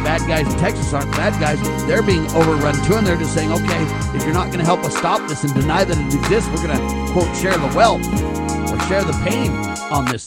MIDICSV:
0, 0, Header, 1, 5, 480
1, 0, Start_track
1, 0, Key_signature, -4, "major"
1, 0, Tempo, 638298
1, 382, Time_signature, 4, 2, 24, 8
1, 7611, End_track
2, 0, Start_track
2, 0, Title_t, "Analog synth pad"
2, 0, Program_c, 0, 89
2, 0, Note_on_c, 0, 70, 79
2, 0, Note_on_c, 0, 80, 75
2, 0, Note_on_c, 0, 85, 91
2, 348, Note_off_c, 0, 70, 0
2, 349, Note_off_c, 0, 80, 0
2, 349, Note_off_c, 0, 85, 0
2, 373, Note_on_c, 0, 56, 91
2, 377, Note_on_c, 0, 84, 102
2, 379, Note_on_c, 0, 79, 84
2, 3947, Note_off_c, 0, 56, 0
2, 3949, Note_off_c, 0, 84, 0
2, 3950, Note_off_c, 0, 79, 0
2, 3976, Note_on_c, 0, 68, 80
2, 3977, Note_on_c, 0, 84, 91
2, 6118, Note_off_c, 0, 84, 0
2, 6147, Note_on_c, 0, 77, 81
2, 6154, Note_on_c, 0, 85, 102
2, 7611, Note_off_c, 0, 68, 0
2, 7611, Note_off_c, 0, 77, 0
2, 7611, Note_off_c, 0, 85, 0
2, 7611, End_track
3, 0, Start_track
3, 0, Title_t, "Hollow-body jazz guitar"
3, 0, Program_c, 1, 26
3, 0, Note_on_c, 1, 56, 74
3, 0, Note_on_c, 1, 60, 73
3, 0, Note_on_c, 1, 61, 71
3, 0, Note_on_c, 1, 65, 70
3, 0, Note_on_c, 1, 70, 88
3, 339, Note_off_c, 1, 56, 0
3, 347, Note_on_c, 1, 56, 96
3, 348, Note_off_c, 1, 60, 0
3, 354, Note_off_c, 1, 61, 0
3, 363, Note_off_c, 1, 65, 0
3, 364, Note_on_c, 1, 60, 80
3, 369, Note_off_c, 1, 70, 0
3, 376, Note_on_c, 1, 63, 80
3, 394, Note_on_c, 1, 67, 82
3, 406, Note_on_c, 1, 70, 93
3, 1189, Note_off_c, 1, 56, 0
3, 1198, Note_off_c, 1, 60, 0
3, 1203, Note_off_c, 1, 63, 0
3, 1212, Note_off_c, 1, 67, 0
3, 1217, Note_on_c, 1, 56, 79
3, 1219, Note_off_c, 1, 70, 0
3, 1230, Note_on_c, 1, 60, 74
3, 1235, Note_on_c, 1, 63, 80
3, 1239, Note_on_c, 1, 67, 81
3, 1247, Note_on_c, 1, 70, 101
3, 1536, Note_off_c, 1, 56, 0
3, 1545, Note_on_c, 1, 56, 80
3, 1549, Note_off_c, 1, 60, 0
3, 1555, Note_off_c, 1, 63, 0
3, 1557, Note_off_c, 1, 67, 0
3, 1558, Note_on_c, 1, 60, 76
3, 1561, Note_off_c, 1, 70, 0
3, 1572, Note_on_c, 1, 63, 70
3, 1590, Note_on_c, 1, 67, 71
3, 1602, Note_on_c, 1, 70, 86
3, 2255, Note_off_c, 1, 56, 0
3, 2264, Note_on_c, 1, 56, 91
3, 2265, Note_off_c, 1, 60, 0
3, 2272, Note_off_c, 1, 63, 0
3, 2281, Note_off_c, 1, 67, 0
3, 2281, Note_on_c, 1, 60, 85
3, 2287, Note_off_c, 1, 70, 0
3, 2294, Note_on_c, 1, 63, 80
3, 2309, Note_on_c, 1, 67, 85
3, 2322, Note_on_c, 1, 70, 94
3, 3107, Note_off_c, 1, 56, 0
3, 3116, Note_off_c, 1, 60, 0
3, 3122, Note_off_c, 1, 63, 0
3, 3130, Note_off_c, 1, 67, 0
3, 3136, Note_off_c, 1, 70, 0
3, 3137, Note_on_c, 1, 56, 89
3, 3142, Note_on_c, 1, 60, 79
3, 3151, Note_on_c, 1, 63, 76
3, 3158, Note_on_c, 1, 67, 77
3, 3168, Note_on_c, 1, 70, 97
3, 3466, Note_off_c, 1, 56, 0
3, 3469, Note_off_c, 1, 60, 0
3, 3473, Note_off_c, 1, 63, 0
3, 3476, Note_off_c, 1, 67, 0
3, 3480, Note_on_c, 1, 56, 78
3, 3481, Note_off_c, 1, 70, 0
3, 3492, Note_on_c, 1, 60, 76
3, 3495, Note_on_c, 1, 63, 77
3, 3506, Note_on_c, 1, 67, 72
3, 3514, Note_on_c, 1, 70, 90
3, 3958, Note_off_c, 1, 56, 0
3, 3964, Note_off_c, 1, 60, 0
3, 3966, Note_off_c, 1, 63, 0
3, 3971, Note_off_c, 1, 67, 0
3, 3975, Note_off_c, 1, 70, 0
3, 4181, Note_on_c, 1, 56, 96
3, 4196, Note_on_c, 1, 60, 82
3, 4213, Note_on_c, 1, 61, 82
3, 4228, Note_on_c, 1, 65, 86
3, 4242, Note_on_c, 1, 70, 104
3, 5026, Note_off_c, 1, 56, 0
3, 5033, Note_off_c, 1, 60, 0
3, 5042, Note_off_c, 1, 61, 0
3, 5050, Note_off_c, 1, 65, 0
3, 5056, Note_off_c, 1, 70, 0
3, 5066, Note_on_c, 1, 56, 88
3, 5069, Note_on_c, 1, 60, 83
3, 5079, Note_on_c, 1, 61, 81
3, 5084, Note_on_c, 1, 65, 81
3, 5095, Note_on_c, 1, 70, 100
3, 5390, Note_off_c, 1, 56, 0
3, 5392, Note_off_c, 1, 60, 0
3, 5397, Note_off_c, 1, 61, 0
3, 5398, Note_on_c, 1, 56, 81
3, 5400, Note_off_c, 1, 65, 0
3, 5405, Note_off_c, 1, 70, 0
3, 5414, Note_on_c, 1, 60, 74
3, 5426, Note_on_c, 1, 61, 73
3, 5445, Note_on_c, 1, 65, 73
3, 5457, Note_on_c, 1, 70, 93
3, 6103, Note_off_c, 1, 56, 0
3, 6112, Note_on_c, 1, 56, 96
3, 6113, Note_off_c, 1, 60, 0
3, 6119, Note_off_c, 1, 61, 0
3, 6129, Note_off_c, 1, 65, 0
3, 6129, Note_on_c, 1, 61, 83
3, 6135, Note_off_c, 1, 70, 0
3, 6142, Note_on_c, 1, 63, 85
3, 6156, Note_on_c, 1, 65, 88
3, 6172, Note_on_c, 1, 70, 105
3, 6951, Note_off_c, 1, 56, 0
3, 6960, Note_off_c, 1, 61, 0
3, 6967, Note_off_c, 1, 63, 0
3, 6974, Note_off_c, 1, 65, 0
3, 6981, Note_off_c, 1, 70, 0
3, 6987, Note_on_c, 1, 56, 88
3, 6993, Note_on_c, 1, 61, 75
3, 7002, Note_on_c, 1, 63, 81
3, 7012, Note_on_c, 1, 65, 76
3, 7017, Note_on_c, 1, 70, 96
3, 7311, Note_off_c, 1, 56, 0
3, 7314, Note_off_c, 1, 61, 0
3, 7319, Note_off_c, 1, 63, 0
3, 7323, Note_off_c, 1, 65, 0
3, 7326, Note_off_c, 1, 70, 0
3, 7611, End_track
4, 0, Start_track
4, 0, Title_t, "Fingered electric bass"
4, 0, Program_c, 2, 33
4, 0, Note_on_c, 2, 32, 86
4, 141, Note_off_c, 2, 32, 0
4, 141, Note_on_c, 2, 34, 72
4, 350, Note_off_c, 2, 34, 0
4, 377, Note_on_c, 2, 32, 91
4, 1103, Note_off_c, 2, 32, 0
4, 1103, Note_on_c, 2, 36, 93
4, 1557, Note_off_c, 2, 36, 0
4, 1579, Note_on_c, 2, 32, 99
4, 3018, Note_off_c, 2, 32, 0
4, 3018, Note_on_c, 2, 36, 93
4, 3475, Note_off_c, 2, 36, 0
4, 4216, Note_on_c, 2, 34, 97
4, 4941, Note_off_c, 2, 34, 0
4, 4941, Note_on_c, 2, 37, 96
4, 5397, Note_off_c, 2, 37, 0
4, 5419, Note_on_c, 2, 34, 109
4, 6140, Note_off_c, 2, 34, 0
4, 6140, Note_on_c, 2, 39, 95
4, 6860, Note_off_c, 2, 39, 0
4, 6860, Note_on_c, 2, 44, 97
4, 7316, Note_off_c, 2, 44, 0
4, 7611, End_track
5, 0, Start_track
5, 0, Title_t, "Drums"
5, 39, Note_on_c, 9, 82, 33
5, 114, Note_off_c, 9, 82, 0
5, 137, Note_on_c, 9, 46, 76
5, 213, Note_off_c, 9, 46, 0
5, 275, Note_on_c, 9, 82, 59
5, 350, Note_off_c, 9, 82, 0
5, 377, Note_on_c, 9, 82, 55
5, 380, Note_on_c, 9, 36, 100
5, 452, Note_off_c, 9, 82, 0
5, 455, Note_off_c, 9, 36, 0
5, 519, Note_on_c, 9, 82, 32
5, 594, Note_off_c, 9, 82, 0
5, 619, Note_on_c, 9, 46, 84
5, 620, Note_on_c, 9, 36, 92
5, 694, Note_off_c, 9, 46, 0
5, 695, Note_off_c, 9, 36, 0
5, 757, Note_on_c, 9, 82, 57
5, 833, Note_off_c, 9, 82, 0
5, 857, Note_on_c, 9, 39, 84
5, 858, Note_on_c, 9, 82, 52
5, 932, Note_off_c, 9, 39, 0
5, 933, Note_off_c, 9, 82, 0
5, 999, Note_on_c, 9, 82, 30
5, 1074, Note_off_c, 9, 82, 0
5, 1099, Note_on_c, 9, 46, 79
5, 1174, Note_off_c, 9, 46, 0
5, 1236, Note_on_c, 9, 82, 64
5, 1311, Note_off_c, 9, 82, 0
5, 1342, Note_on_c, 9, 82, 51
5, 1418, Note_off_c, 9, 82, 0
5, 1479, Note_on_c, 9, 82, 31
5, 1554, Note_off_c, 9, 82, 0
5, 1579, Note_on_c, 9, 36, 106
5, 1581, Note_on_c, 9, 46, 80
5, 1654, Note_off_c, 9, 36, 0
5, 1656, Note_off_c, 9, 46, 0
5, 1721, Note_on_c, 9, 82, 60
5, 1796, Note_off_c, 9, 82, 0
5, 1821, Note_on_c, 9, 39, 87
5, 1823, Note_on_c, 9, 82, 55
5, 1897, Note_off_c, 9, 39, 0
5, 1898, Note_off_c, 9, 82, 0
5, 1959, Note_on_c, 9, 82, 32
5, 2035, Note_off_c, 9, 82, 0
5, 2058, Note_on_c, 9, 46, 78
5, 2133, Note_off_c, 9, 46, 0
5, 2197, Note_on_c, 9, 82, 60
5, 2272, Note_off_c, 9, 82, 0
5, 2299, Note_on_c, 9, 36, 104
5, 2300, Note_on_c, 9, 82, 51
5, 2374, Note_off_c, 9, 36, 0
5, 2375, Note_off_c, 9, 82, 0
5, 2436, Note_on_c, 9, 82, 31
5, 2511, Note_off_c, 9, 82, 0
5, 2538, Note_on_c, 9, 46, 86
5, 2613, Note_off_c, 9, 46, 0
5, 2675, Note_on_c, 9, 82, 59
5, 2750, Note_off_c, 9, 82, 0
5, 2778, Note_on_c, 9, 39, 88
5, 2779, Note_on_c, 9, 82, 49
5, 2853, Note_off_c, 9, 39, 0
5, 2855, Note_off_c, 9, 82, 0
5, 2918, Note_on_c, 9, 82, 29
5, 2993, Note_off_c, 9, 82, 0
5, 3017, Note_on_c, 9, 36, 98
5, 3019, Note_on_c, 9, 46, 83
5, 3093, Note_off_c, 9, 36, 0
5, 3094, Note_off_c, 9, 46, 0
5, 3158, Note_on_c, 9, 82, 64
5, 3233, Note_off_c, 9, 82, 0
5, 3257, Note_on_c, 9, 36, 91
5, 3262, Note_on_c, 9, 82, 54
5, 3332, Note_off_c, 9, 36, 0
5, 3338, Note_off_c, 9, 82, 0
5, 3398, Note_on_c, 9, 82, 31
5, 3473, Note_off_c, 9, 82, 0
5, 3495, Note_on_c, 9, 46, 80
5, 3570, Note_off_c, 9, 46, 0
5, 3637, Note_on_c, 9, 82, 58
5, 3712, Note_off_c, 9, 82, 0
5, 3736, Note_on_c, 9, 39, 92
5, 3737, Note_on_c, 9, 82, 52
5, 3811, Note_off_c, 9, 39, 0
5, 3812, Note_off_c, 9, 82, 0
5, 3875, Note_on_c, 9, 82, 30
5, 3950, Note_off_c, 9, 82, 0
5, 3974, Note_on_c, 9, 46, 78
5, 4049, Note_off_c, 9, 46, 0
5, 4119, Note_on_c, 9, 82, 61
5, 4194, Note_off_c, 9, 82, 0
5, 4218, Note_on_c, 9, 36, 100
5, 4219, Note_on_c, 9, 82, 53
5, 4293, Note_off_c, 9, 36, 0
5, 4294, Note_off_c, 9, 82, 0
5, 4356, Note_on_c, 9, 82, 32
5, 4431, Note_off_c, 9, 82, 0
5, 4456, Note_on_c, 9, 46, 89
5, 4458, Note_on_c, 9, 36, 88
5, 4531, Note_off_c, 9, 46, 0
5, 4533, Note_off_c, 9, 36, 0
5, 4592, Note_on_c, 9, 82, 63
5, 4668, Note_off_c, 9, 82, 0
5, 4697, Note_on_c, 9, 39, 85
5, 4698, Note_on_c, 9, 82, 48
5, 4772, Note_off_c, 9, 39, 0
5, 4773, Note_off_c, 9, 82, 0
5, 4837, Note_on_c, 9, 82, 28
5, 4912, Note_off_c, 9, 82, 0
5, 4939, Note_on_c, 9, 46, 94
5, 5014, Note_off_c, 9, 46, 0
5, 5077, Note_on_c, 9, 82, 64
5, 5152, Note_off_c, 9, 82, 0
5, 5182, Note_on_c, 9, 82, 52
5, 5257, Note_off_c, 9, 82, 0
5, 5316, Note_on_c, 9, 82, 32
5, 5391, Note_off_c, 9, 82, 0
5, 5418, Note_on_c, 9, 46, 88
5, 5420, Note_on_c, 9, 36, 96
5, 5493, Note_off_c, 9, 46, 0
5, 5495, Note_off_c, 9, 36, 0
5, 5557, Note_on_c, 9, 82, 61
5, 5632, Note_off_c, 9, 82, 0
5, 5658, Note_on_c, 9, 39, 96
5, 5659, Note_on_c, 9, 82, 55
5, 5733, Note_off_c, 9, 39, 0
5, 5734, Note_off_c, 9, 82, 0
5, 5799, Note_on_c, 9, 82, 31
5, 5875, Note_off_c, 9, 82, 0
5, 5900, Note_on_c, 9, 46, 84
5, 5976, Note_off_c, 9, 46, 0
5, 6040, Note_on_c, 9, 82, 59
5, 6116, Note_off_c, 9, 82, 0
5, 6141, Note_on_c, 9, 36, 105
5, 6141, Note_on_c, 9, 82, 56
5, 6216, Note_off_c, 9, 36, 0
5, 6216, Note_off_c, 9, 82, 0
5, 6278, Note_on_c, 9, 82, 29
5, 6353, Note_off_c, 9, 82, 0
5, 6382, Note_on_c, 9, 46, 98
5, 6457, Note_off_c, 9, 46, 0
5, 6520, Note_on_c, 9, 82, 61
5, 6596, Note_off_c, 9, 82, 0
5, 6624, Note_on_c, 9, 39, 94
5, 6625, Note_on_c, 9, 82, 51
5, 6699, Note_off_c, 9, 39, 0
5, 6700, Note_off_c, 9, 82, 0
5, 6763, Note_on_c, 9, 82, 29
5, 6839, Note_off_c, 9, 82, 0
5, 6861, Note_on_c, 9, 36, 105
5, 6862, Note_on_c, 9, 46, 98
5, 6936, Note_off_c, 9, 36, 0
5, 6937, Note_off_c, 9, 46, 0
5, 7003, Note_on_c, 9, 82, 68
5, 7078, Note_off_c, 9, 82, 0
5, 7102, Note_on_c, 9, 36, 101
5, 7104, Note_on_c, 9, 82, 52
5, 7177, Note_off_c, 9, 36, 0
5, 7179, Note_off_c, 9, 82, 0
5, 7241, Note_on_c, 9, 82, 33
5, 7317, Note_off_c, 9, 82, 0
5, 7338, Note_on_c, 9, 46, 91
5, 7413, Note_off_c, 9, 46, 0
5, 7478, Note_on_c, 9, 36, 59
5, 7480, Note_on_c, 9, 82, 60
5, 7554, Note_off_c, 9, 36, 0
5, 7555, Note_off_c, 9, 82, 0
5, 7580, Note_on_c, 9, 39, 97
5, 7581, Note_on_c, 9, 82, 53
5, 7611, Note_off_c, 9, 39, 0
5, 7611, Note_off_c, 9, 82, 0
5, 7611, End_track
0, 0, End_of_file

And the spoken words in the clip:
bad guys in Texas aren't the bad guys. They're being overrun too, and they're just saying, okay, if you're not going to help us stop this and deny that it exists, we're going to, quote, share the wealth or share the pain on this